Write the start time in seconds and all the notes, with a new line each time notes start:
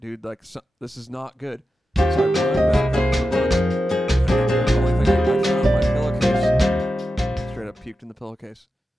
1.96 D#2 D#3 C4 F4 G4, kick, closed hi-hat
2.15 G4, closed hi-hat
2.34 C4 F4 G4, cross-stick, closed hi-hat
2.54 D2 D#5, closed hi-hat
2.73 C2 C3 A#3 E4 G#4, kick, closed hi-hat
2.93 A#3 E4 G#4, closed hi-hat
2.97 C5
3.12 D#2, cross-stick, closed hi-hat
3.31 C4 D#4 G#4 A#4, closed hi-hat
3.51 F2 F3, kick, cross-stick, closed hi-hat
3.70 closed hi-hat
3.89 C4 D#4 G#4, closed hi-hat
4.08 C2, cross-stick, closed hi-hat
4.28 A#1 A#2 G#3 C4 D4 G#4, kick, closed hi-hat
4.47 G#3 C4 D4 G#4, closed hi-hat
4.67 A#1 F4, cross-stick, closed hi-hat
4.86 closed hi-hat
5.05 D#2 D#3 G3 C4 F4 G4, kick, closed hi-hat
5.18 G#4
5.24 G4, closed hi-hat
5.43 G3 C4 F4, cross-stick, closed hi-hat
5.63 A#1 D5, closed hi-hat
5.82 A#1 A#2, kick, closed hi-hat
6.02 closed hi-hat
6.21 A#1 G3 C4 F4 C5, cross-stick, closed hi-hat
6.34 F5
6.41 D#5, closed hi-hat
6.60 D#2 D#3 G3 C4 F4, kick, cross-stick, closed hi-hat
6.79 closed hi-hat
6.99 closed hi-hat
7.18 A#1 G3 C4 F4, kick, cross-stick, closed hi-hat
7.37 A#1 A#2, kick, closed hi-hat
7.56 closed hi-hat
7.75 A#1 G3 C4 F4, cross-stick, closed hi-hat
7.94 closed hi-hat